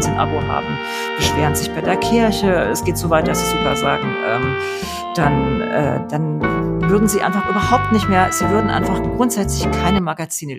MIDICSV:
0, 0, Header, 1, 7, 480
1, 0, Start_track
1, 0, Key_signature, -2, "major"
1, 0, Tempo, 800000
1, 11, Time_signature, 4, 2, 24, 8
1, 5992, End_track
2, 0, Start_track
2, 0, Title_t, "String machine"
2, 0, Program_c, 0, 50
2, 8, Note_on_c, 0, 77, 69
2, 10, Note_on_c, 0, 70, 65
2, 10, Note_on_c, 0, 79, 80
2, 11, Note_on_c, 0, 67, 78
2, 1910, Note_off_c, 0, 77, 0
2, 1911, Note_off_c, 0, 79, 0
2, 1912, Note_off_c, 0, 67, 0
2, 1912, Note_off_c, 0, 70, 0
2, 5992, End_track
3, 0, Start_track
3, 0, Title_t, "Tenor saxophone"
3, 0, Program_c, 1, 66
3, 25, Note_on_c, 1, 70, 117
3, 1434, Note_off_c, 1, 70, 0
3, 1945, Note_on_c, 1, 69, 121
3, 2421, Note_on_c, 1, 67, 97
3, 2430, Note_off_c, 1, 69, 0
3, 2865, Note_off_c, 1, 67, 0
3, 2865, Note_on_c, 1, 67, 66
3, 2902, Note_on_c, 1, 65, 91
3, 2911, Note_off_c, 1, 67, 0
3, 3141, Note_on_c, 1, 69, 103
3, 3150, Note_off_c, 1, 65, 0
3, 3616, Note_off_c, 1, 69, 0
3, 3861, Note_on_c, 1, 66, 115
3, 3957, Note_off_c, 1, 66, 0
3, 4098, Note_on_c, 1, 66, 126
3, 4814, Note_on_c, 1, 64, 98
3, 4823, Note_off_c, 1, 66, 0
3, 5532, Note_off_c, 1, 64, 0
3, 5784, Note_on_c, 1, 69, 106
3, 5992, Note_off_c, 1, 69, 0
3, 5992, End_track
4, 0, Start_track
4, 0, Title_t, "Upright piano"
4, 0, Program_c, 2, 0
4, 0, Control_c, 2, 64, 127
4, 3, Note_on_c, 2, 55, 64
4, 9, Note_on_c, 2, 58, 64
4, 15, Note_on_c, 2, 62, 62
4, 19, Control_c, 2, 64, 0
4, 22, Note_on_c, 2, 65, 64
4, 28, Note_on_c, 2, 81, 72
4, 138, Control_c, 2, 64, 127
4, 594, Note_off_c, 2, 55, 0
4, 597, Note_off_c, 2, 58, 0
4, 600, Note_off_c, 2, 62, 0
4, 603, Note_off_c, 2, 65, 0
4, 606, Note_off_c, 2, 81, 0
4, 726, Note_on_c, 2, 55, 82
4, 733, Note_on_c, 2, 58, 76
4, 739, Note_on_c, 2, 62, 77
4, 746, Note_on_c, 2, 65, 73
4, 752, Note_on_c, 2, 70, 100
4, 1022, Note_off_c, 2, 55, 0
4, 1025, Note_off_c, 2, 58, 0
4, 1029, Note_off_c, 2, 62, 0
4, 1032, Note_off_c, 2, 65, 0
4, 1035, Note_off_c, 2, 70, 0
4, 1094, Note_on_c, 2, 55, 85
4, 1101, Note_on_c, 2, 58, 80
4, 1105, Note_on_c, 2, 62, 79
4, 1112, Note_on_c, 2, 65, 74
4, 1118, Note_on_c, 2, 69, 74
4, 1145, Note_off_c, 2, 69, 0
4, 1157, Note_on_c, 2, 70, 94
4, 1217, Note_on_c, 2, 77, 67
4, 1336, Note_off_c, 2, 77, 0
4, 1348, Note_on_c, 2, 79, 67
4, 1447, Note_off_c, 2, 79, 0
4, 1456, Note_on_c, 2, 81, 64
4, 1575, Note_off_c, 2, 81, 0
4, 1587, Note_on_c, 2, 82, 70
4, 1768, Note_off_c, 2, 55, 0
4, 1772, Note_off_c, 2, 58, 0
4, 1774, Note_off_c, 2, 62, 0
4, 1778, Note_off_c, 2, 65, 0
4, 1800, Note_off_c, 2, 70, 0
4, 1910, Note_off_c, 2, 82, 0
4, 1921, Note_on_c, 2, 53, 71
4, 1928, Note_on_c, 2, 58, 67
4, 1934, Note_on_c, 2, 60, 69
4, 1939, Control_c, 2, 64, 0
4, 1940, Note_on_c, 2, 62, 66
4, 1947, Note_on_c, 2, 67, 65
4, 1981, Note_off_c, 2, 67, 0
4, 1987, Note_on_c, 2, 69, 82
4, 2025, Control_c, 2, 64, 127
4, 2702, Note_off_c, 2, 53, 0
4, 2705, Note_off_c, 2, 58, 0
4, 2708, Note_off_c, 2, 60, 0
4, 2711, Note_off_c, 2, 62, 0
4, 2734, Note_off_c, 2, 69, 0
4, 3125, Note_on_c, 2, 53, 74
4, 3129, Note_on_c, 2, 58, 68
4, 3135, Note_on_c, 2, 60, 67
4, 3141, Note_on_c, 2, 62, 68
4, 3147, Note_on_c, 2, 69, 84
4, 3715, Note_off_c, 2, 53, 0
4, 3717, Note_off_c, 2, 58, 0
4, 3720, Note_off_c, 2, 60, 0
4, 3723, Note_off_c, 2, 62, 0
4, 3726, Note_off_c, 2, 69, 0
4, 3841, Note_on_c, 2, 52, 70
4, 3846, Note_on_c, 2, 57, 66
4, 3853, Note_on_c, 2, 61, 68
4, 3860, Control_c, 2, 64, 0
4, 3860, Note_on_c, 2, 64, 66
4, 3864, Note_on_c, 2, 55, 80
4, 3944, Control_c, 2, 64, 127
4, 4622, Note_off_c, 2, 52, 0
4, 4624, Note_off_c, 2, 57, 0
4, 4628, Note_off_c, 2, 61, 0
4, 4631, Note_off_c, 2, 64, 0
4, 4633, Note_off_c, 2, 55, 0
4, 5042, Note_on_c, 2, 53, 81
4, 5046, Note_on_c, 2, 57, 73
4, 5053, Note_on_c, 2, 61, 65
4, 5061, Note_on_c, 2, 64, 70
4, 5066, Note_on_c, 2, 69, 85
4, 5282, Note_on_c, 2, 55, 75
4, 5284, Note_off_c, 2, 61, 0
4, 5287, Note_off_c, 2, 53, 0
4, 5287, Note_on_c, 2, 58, 69
4, 5289, Note_off_c, 2, 57, 0
4, 5291, Note_off_c, 2, 64, 0
4, 5293, Note_on_c, 2, 61, 68
4, 5297, Note_off_c, 2, 69, 0
4, 5300, Control_c, 2, 64, 0
4, 5300, Note_on_c, 2, 64, 69
4, 5306, Note_on_c, 2, 69, 80
4, 5416, Control_c, 2, 64, 127
4, 5680, Note_off_c, 2, 55, 0
4, 5683, Note_off_c, 2, 58, 0
4, 5686, Note_off_c, 2, 61, 0
4, 5689, Note_off_c, 2, 64, 0
4, 5692, Note_off_c, 2, 69, 0
4, 5762, Note_on_c, 2, 53, 76
4, 5768, Note_on_c, 2, 57, 70
4, 5774, Note_on_c, 2, 60, 67
4, 5779, Control_c, 2, 64, 0
4, 5780, Note_on_c, 2, 62, 66
4, 5786, Note_on_c, 2, 67, 66
4, 5821, Note_off_c, 2, 67, 0
4, 5825, Note_on_c, 2, 69, 81
4, 5894, Control_c, 2, 64, 127
4, 5992, Note_off_c, 2, 53, 0
4, 5992, Note_off_c, 2, 57, 0
4, 5992, Note_off_c, 2, 60, 0
4, 5992, Note_off_c, 2, 62, 0
4, 5992, Note_off_c, 2, 69, 0
4, 5992, End_track
5, 0, Start_track
5, 0, Title_t, "Fingered electric bass"
5, 0, Program_c, 3, 33
5, 17, Note_on_c, 3, 31, 104
5, 307, Note_off_c, 3, 31, 0
5, 736, Note_on_c, 3, 29, 89
5, 923, Note_off_c, 3, 29, 0
5, 1216, Note_on_c, 3, 33, 78
5, 1403, Note_off_c, 3, 33, 0
5, 1456, Note_on_c, 3, 33, 92
5, 1557, Note_off_c, 3, 33, 0
5, 1696, Note_on_c, 3, 31, 89
5, 1797, Note_off_c, 3, 31, 0
5, 1825, Note_on_c, 3, 34, 82
5, 1910, Note_off_c, 3, 34, 0
5, 1934, Note_on_c, 3, 34, 98
5, 2225, Note_off_c, 3, 34, 0
5, 3136, Note_on_c, 3, 36, 84
5, 3323, Note_off_c, 3, 36, 0
5, 3855, Note_on_c, 3, 33, 105
5, 4232, Note_off_c, 3, 33, 0
5, 4574, Note_on_c, 3, 31, 94
5, 4951, Note_off_c, 3, 31, 0
5, 5056, Note_on_c, 3, 31, 86
5, 5295, Note_off_c, 3, 31, 0
5, 5295, Note_on_c, 3, 33, 99
5, 5483, Note_off_c, 3, 33, 0
5, 5667, Note_on_c, 3, 37, 89
5, 5751, Note_off_c, 3, 37, 0
5, 5777, Note_on_c, 3, 38, 110
5, 5992, Note_off_c, 3, 38, 0
5, 5992, End_track
6, 0, Start_track
6, 0, Title_t, "Muted fingered electric bass strokes"
6, 1105, Note_on_c, 9, 29, 45
6, 1165, Note_off_c, 9, 29, 0
6, 4464, Note_on_c, 9, 29, 44
6, 4524, Note_off_c, 9, 29, 0
6, 5992, End_track
7, 0, Start_track
7, 0, Title_t, "Drums"
7, 248, Note_on_c, 9, 62, 33
7, 248, Note_on_c, 9, 63, 67
7, 308, Note_off_c, 9, 62, 0
7, 308, Note_off_c, 9, 63, 0
7, 377, Note_on_c, 9, 63, 59
7, 437, Note_off_c, 9, 63, 0
7, 735, Note_on_c, 9, 62, 29
7, 735, Note_on_c, 9, 64, 68
7, 795, Note_off_c, 9, 62, 0
7, 795, Note_off_c, 9, 64, 0
7, 973, Note_on_c, 9, 62, 31
7, 973, Note_on_c, 9, 63, 71
7, 1033, Note_off_c, 9, 62, 0
7, 1033, Note_off_c, 9, 63, 0
7, 1219, Note_on_c, 9, 62, 29
7, 1279, Note_off_c, 9, 62, 0
7, 1585, Note_on_c, 9, 64, 55
7, 1645, Note_off_c, 9, 64, 0
7, 1697, Note_on_c, 9, 62, 31
7, 1757, Note_off_c, 9, 62, 0
7, 1823, Note_on_c, 9, 64, 67
7, 1883, Note_off_c, 9, 64, 0
7, 1930, Note_on_c, 9, 62, 31
7, 1990, Note_off_c, 9, 62, 0
7, 2167, Note_on_c, 9, 62, 33
7, 2167, Note_on_c, 9, 63, 74
7, 2227, Note_off_c, 9, 62, 0
7, 2227, Note_off_c, 9, 63, 0
7, 2300, Note_on_c, 9, 63, 65
7, 2360, Note_off_c, 9, 63, 0
7, 2413, Note_on_c, 9, 62, 31
7, 2473, Note_off_c, 9, 62, 0
7, 2656, Note_on_c, 9, 62, 33
7, 2656, Note_on_c, 9, 64, 75
7, 2716, Note_off_c, 9, 62, 0
7, 2716, Note_off_c, 9, 64, 0
7, 2894, Note_on_c, 9, 62, 32
7, 2894, Note_on_c, 9, 63, 71
7, 2954, Note_off_c, 9, 62, 0
7, 2954, Note_off_c, 9, 63, 0
7, 3139, Note_on_c, 9, 62, 34
7, 3199, Note_off_c, 9, 62, 0
7, 3503, Note_on_c, 9, 64, 66
7, 3563, Note_off_c, 9, 64, 0
7, 3848, Note_on_c, 9, 62, 31
7, 3908, Note_off_c, 9, 62, 0
7, 4085, Note_on_c, 9, 63, 77
7, 4145, Note_off_c, 9, 63, 0
7, 4217, Note_on_c, 9, 63, 65
7, 4277, Note_off_c, 9, 63, 0
7, 4574, Note_on_c, 9, 62, 35
7, 4574, Note_on_c, 9, 64, 72
7, 4634, Note_off_c, 9, 62, 0
7, 4634, Note_off_c, 9, 64, 0
7, 4813, Note_on_c, 9, 62, 33
7, 4813, Note_on_c, 9, 63, 76
7, 4873, Note_off_c, 9, 62, 0
7, 4873, Note_off_c, 9, 63, 0
7, 5059, Note_on_c, 9, 62, 34
7, 5119, Note_off_c, 9, 62, 0
7, 5426, Note_on_c, 9, 64, 66
7, 5486, Note_off_c, 9, 64, 0
7, 5992, End_track
0, 0, End_of_file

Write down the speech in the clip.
Sie ein Abo haben, beschweren sich bei der Kirche. Es geht so weit, dass sie sogar sagen, ähm, dann, äh, dann würden sie einfach überhaupt nicht mehr, sie würden einfach grundsätzlich keine Magazine